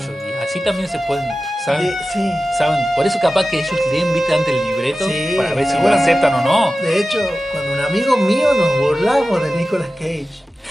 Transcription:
0.04 C#5
0.89 F5
1.30 G#5
1.69 F#5
2.09 F5
3.28 D#5
3.71 C5
4.95 D#5
5.57 C#4 F5
6.46 C#5
6.90 D#5
7.32 C#5
8.14 C5
8.94 A#4
9.36 C5

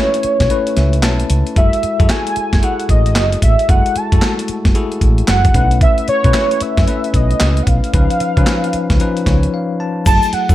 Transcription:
Already playing: A3 C#4 E4 B4 C#5
0.14 closed hi-hat
0.23 muted fretless electric bass stroke, closed hi-hat
0.40 B1, kick, snare, closed hi-hat
0.50 A3 C#4 E4 B4, closed hi-hat
0.67 closed hi-hat
0.77 C#2 E5, snare, closed hi-hat
0.93 closed hi-hat
1.03 B1 A5, snare, clap, closed hi-hat
1.20 closed hi-hat
1.30 C#2, closed hi-hat
1.47 closed hi-hat
1.56 F#1 G#3 E4 F#4 A4 E5, kick, closed hi-hat
1.73 closed hi-hat
1.83 muted fretless electric bass stroke, closed hi-hat
1.99 F#2 E4 F#4 G#4 A4, kick, closed hi-hat
2.09 G#5, snare, clap, closed hi-hat
2.27 closed hi-hat
2.36 muted fretless electric bass stroke, closed hi-hat
2.53 F#1, kick, snare, closed hi-hat
2.62 E4 F#4 G#4 A4 F#5, closed hi-hat
2.80 closed hi-hat
2.89 A1 D#5, kick, closed hi-hat
3.06 closed hi-hat
3.16 F#1, snare, clap, closed hi-hat
3.32 closed hi-hat
3.42 A1 E5, kick, closed hi-hat
3.59 closed hi-hat
3.69 F#1 G#3 E4 F#4 A4 F#5, kick, closed hi-hat
3.86 closed hi-hat
3.96 A5, muted fretless electric bass stroke, closed hi-hat
4.12 F#2 A3 E4 F#4 A4, kick, closed hi-hat
4.22 snare, clap, closed hi-hat
4.39 closed hi-hat
4.48 muted fretless electric bass stroke, closed hi-hat
4.65 F#1, kick, snare, closed hi-hat
4.75 E4 F#4 G#4 A4, closed hi-hat
4.92 closed hi-hat
5.01 A1, kick, closed hi-hat
5.18 closed hi-hat
5.28 F#1 F#5, snare, clap, closed hi-hat
5.45 kick, closed hi-hat
5.54 B1 A3 C#4 D#4 B4, kick, closed hi-hat
5.61 E4
5.71 closed hi-hat
5.81 E5, kick, closed hi-hat
5.98 closed hi-hat
6.08 C#5, muted fretless electric bass stroke, closed hi-hat
6.24 B2 A3 C#4 E4 B4, kick, closed hi-hat
6.34 snare, clap, closed hi-hat
6.51 closed hi-hat
6.60 E5, muted fretless electric bass stroke, closed hi-hat
6.77 F#2, kick, snare, closed hi-hat
6.87 A3 C#4 E4 B4, closed hi-hat
7.04 closed hi-hat
7.14 B1 D#5, kick, closed hi-hat
7.31 closed hi-hat
7.40 C#2, snare, clap, closed hi-hat
7.57 closed hi-hat
7.63 F#5
7.67 B1 F5, kick, closed hi-hat
7.84 closed hi-hat
7.93 C#2 F3 C#4 D#4 B4, kick, closed hi-hat
8.10 closed hi-hat
8.20 muted fretless electric bass stroke, closed hi-hat
8.37 C#3 F3 C#4 D#4 B4, kick, closed hi-hat
8.47 snare, clap, closed hi-hat
8.64 closed hi-hat
8.73 muted fretless electric bass stroke, closed hi-hat
8.90 C#2, kick, snare, closed hi-hat
9.00 F3 C#4 D#4 B4, closed hi-hat
9.17 closed hi-hat
9.26 C#2 C#5, kick, snare, closed hi-hat
9.43 closed hi-hat
9.54 F5
9.80 A5
10.06 F#1 F#3 A3 E4 G#4 A5, kick, closed hi-hat, crash, shaker
10.22 closed hi-hat, shaker
10.33 F#5, muted fretless electric bass stroke, closed hi-hat
10.49 F#2 F#3 A3 E4 A4, kick, closed hi-hat, shaker

